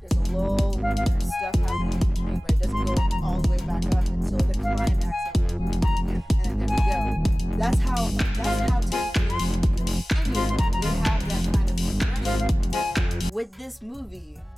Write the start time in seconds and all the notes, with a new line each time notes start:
0.11 F1, kick, closed hi-hat
0.25 closed hi-hat
0.49 G1
0.59 kick, closed hi-hat
0.73 G#1, closed hi-hat
0.82 F5
0.97 F5, closed hi-hat
1.06 F1, kick, closed hi-hat
1.21 closed hi-hat
1.30 G#5
1.54 F2, kick, closed hi-hat
1.68 C6, closed hi-hat
1.78 F1
1.92 closed hi-hat
2.01 kick, closed hi-hat
2.16 F1, closed hi-hat
2.49 kick, closed hi-hat
2.63 G#1, closed hi-hat
2.73 C6
2.87 C6, closed hi-hat
2.97 F1 A#5, kick, closed hi-hat
3.11 A#5, closed hi-hat
3.20 D#1
3.44 kick, closed hi-hat
3.59 closed hi-hat
3.68 F1
3.82 closed hi-hat
3.92 F1, kick, closed hi-hat
4.06 closed hi-hat
4.30 G1
4.39 kick, closed hi-hat
4.54 G#1, closed hi-hat
4.63 F5
4.78 F5, closed hi-hat
4.87 F1, kick, closed hi-hat
5.01 closed hi-hat
5.11 G#5
5.35 F2, kick, closed hi-hat
5.49 closed hi-hat
5.59 F1
5.73 closed hi-hat
5.82 A#5, kick, closed hi-hat
5.97 F1, closed hi-hat
6.30 kick, closed hi-hat
6.44 G#1, closed hi-hat
6.68 G#5, closed hi-hat
6.78 G#1, kick, closed hi-hat
6.92 closed hi-hat
7.16 D#1
7.25 kick, closed hi-hat
7.39 F1, closed hi-hat
7.63 closed hi-hat
7.73 F1, kick, closed hi-hat
7.87 closed hi-hat
7.97 open hi-hat
8.11 G1
8.20 kick, clap, closed hi-hat
8.35 G#1, closed hi-hat
8.44 F3 G#3 C4 F4 F5, open hi-hat
8.59 F5, closed hi-hat
8.68 F1, kick, closed hi-hat
8.82 closed hi-hat
8.92 F3 G#3 C4 F4 G#5, open hi-hat
9.15 F2, kick, clap, closed hi-hat
9.30 C6, closed hi-hat
9.39 F1, open hi-hat
9.54 closed hi-hat
9.63 kick, closed hi-hat
9.77 F1, closed hi-hat
9.87 open hi-hat
10.11 kick, clap, closed hi-hat
10.25 G#1, closed hi-hat
10.35 F3 G#3 C4 F4 C6, open hi-hat
10.49 C6, closed hi-hat
10.59 F1 A#5, kick, closed hi-hat
10.73 A#5, closed hi-hat
10.82 D#1 F3 G#3 C4 F4, open hi-hat
11.06 kick, clap, closed hi-hat
11.20 closed hi-hat
11.30 F1, open hi-hat
11.44 closed hi-hat
11.54 F1, kick, closed hi-hat
11.68 closed hi-hat
11.78 open hi-hat
11.92 G1
12.01 kick, clap, closed hi-hat
12.16 G#1, closed hi-hat
12.25 F3 G#3 C4 F4 F5, open hi-hat
12.40 F5, closed hi-hat
12.49 F1, kick, closed hi-hat
12.63 closed hi-hat
12.73 F3 G#3 C4 F4 G#5, open hi-hat
12.96 F2, kick, clap, closed hi-hat
13.11 closed hi-hat
13.21 F1, open hi-hat